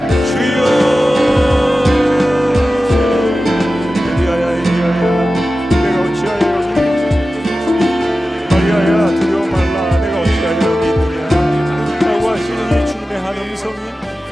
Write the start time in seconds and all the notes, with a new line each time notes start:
Already playing: E4 A4 D5 E5 F5 G5 A5
0.09 A3 C4 D4 F4 A4, kick, shaker
0.13 C5
0.32 shaker
0.45 shaker
0.65 D3 A3 C4 F4 A4, shaker
0.80 snare, shaker
1.01 shaker
1.15 D3 A3 C4 F4 A4
1.36 kick, shaker
1.50 kick, shaker
1.71 shaker
1.85 D3 A3 C4 F4 A4, kick
2.06 shaker
2.20 snare, shaker
2.41 shaker
2.55 A3 C4 F4 A4, kick, shaker
2.76 shaker
2.89 A3 C4 E4 F4 A4, kick, shaker
2.93 C5
3.11 shaker
3.25 shaker
3.45 F3 A3 C4 E4 A4, snare, shaker
3.60 snare, shaker
3.82 shaker
3.95 F3 A3 C4 E4 A4, shaker
4.17 kick, shaker
4.65 F3 A3 C4 E4 A4
5.01 A4 F5
5.22 G5
5.35 A3 C4 E4 A4 A5
5.70 D3 A3 C4 F4 A4, kick, shaker
5.92 shaker
6.06 shaker
6.26 C4 F4 A4, snare, shaker
6.41 F4, snare, shaker
6.62 shaker
6.75 A3 C4 D4 F4 A4, shaker
6.97 shaker
7.11 kick, shaker
7.33 shaker
7.45 A3 C4 F4 A4
7.67 E4, shaker
7.80 A3 C4 F4 A4, snare, shaker
8.01 C4 F4 A4, shaker
8.38 shaker
8.50 F3 A3 C4 E4 A4, kick, shaker
8.72 shaker
8.86 E4, shaker
9.07 C4 E4 A4, snare, shaker
9.21 snare, shaker
9.42 shaker
9.55 A3 C4 E4 A4, kick, shaker
9.77 shaker
9.91 kick, shaker
10.13 shaker
10.25 A3 C4 E4 A4, kick
10.47 shaker
10.60 A3 C4 E4 A4, snare, shaker
10.82 C4 E4 A4, shaker
10.96 kick
11.17 shaker
11.30 D3 A3 C4 F4 A4, kick, shaker
11.52 shaker
11.66 shaker
11.86 C4 F4 A4, snare, shaker
12.01 F4, snare, shaker
12.22 shaker
12.35 A3 C4 F4 A4, shaker
12.57 shaker
12.71 D4, kick, shaker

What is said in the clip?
주여 엘리야야 엘리야야 내가 어찌하여 여기 있느냐 마리아야 두려워 말라 내가 어찌하여 여기 있느냐 라고 하시는 이 주님의 한 음성이